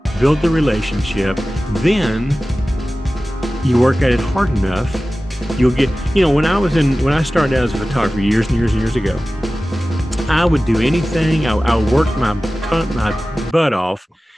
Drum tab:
CC |x---------------|----------------|----------------|----------------|
HH |x-x-x-o-x-x-x-x-|xxx-ox--x-x-x-x-|x-x-x-o-x-x-x-x-|xxx-x-x-x-x-xx-x|
SD |-o--oo-o-o-o--oo|--oo-o---o---o--|-o--oo-o-o-oo---|----oo---oo--o--|
BD |o---------o-----|o---------ooo---|o---------o--o-o|o--o-------o--o-|

CC |----------------|----------------|----------------|----------------|
HH |x-x-x-o-x-x-x-x-|xxx-ox--x-x-x-x-|x-x-x-o-x-x-x-x-|xxxxxxxxx-x-x-xx|
SD |-o--oo-o-o-o--oo|--oo-o---o---o--|-o--oo-o-o-oo---|--oooooooo--oooo|
BD |o---------o-----|o---------ooo---|o---------o--o-o|o---------------|

CC |----------------|
HH |x-x-x-o-x-x-x-x-|
SD |-o--oo-o-o-o--oo|
BD |o---------o-----|